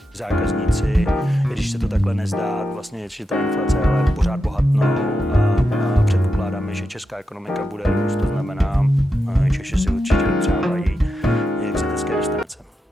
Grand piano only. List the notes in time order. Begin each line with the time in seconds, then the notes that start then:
0.30 D#3 G#3 C#4 F4
1.06 F3 A#3 D#4 G4
2.32 F3 A#3 D#4 G4
3.31 D#3 G#3 C#4 F#4
3.81 D#3 G#3 C#4 F#4
4.81 D#3 G#3 C#4 F4
5.34 D#3 G#3 C#4 F4
5.71 D#3 G#3 C#4 F4
7.48 F3 A#3 D#4 G4
7.85 G#3 A#3 D4 F4
10.10 D#3 G#3 C#4 F4
11.23 D#3 G#3 C#4 F4
11.75 D#3 G#3 C#4 F#4
12.12 D#4 G#4
12.38 A#4